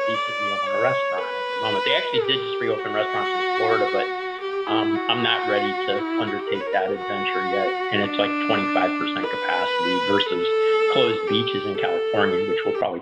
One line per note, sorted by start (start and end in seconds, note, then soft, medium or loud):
0.00 0.15 C#5 medium
0.14 0.65 D5 medium
0.66 1.18 C#5 medium
1.18 2.23 B4 medium
2.23 2.78 G4 medium
2.79 4.40 F#4 medium
4.41 4.66 G4 medium
4.67 4.93 E4 medium
4.95 5.98 F#4 medium
5.98 6.27 E4 medium
6.27 6.38 F#4 medium
6.39 6.47 G4 medium
6.47 6.54 A#4 medium
6.54 6.60 B4 medium
6.61 6.66 C#5 medium
6.66 6.72 A#4 medium
6.72 6.79 B4 medium
6.79 6.87 A#4 medium
6.88 6.96 G4 medium
6.96 8.00 F#4 medium
8.02 9.23 D4 medium
9.23 10.26 B4 medium
10.26 11.27 A4 medium
11.27 11.77 G4 medium
11.77 12.73 A4 medium
12.75 12.81 G4 medium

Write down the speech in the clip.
decent meal in a restaurant at the moment. They actually did just reopen restaurants in Florida, but um, I'm not ready to undertake that adventure yet. And it's like 25% capacity versus closed beaches in California, which we'll probably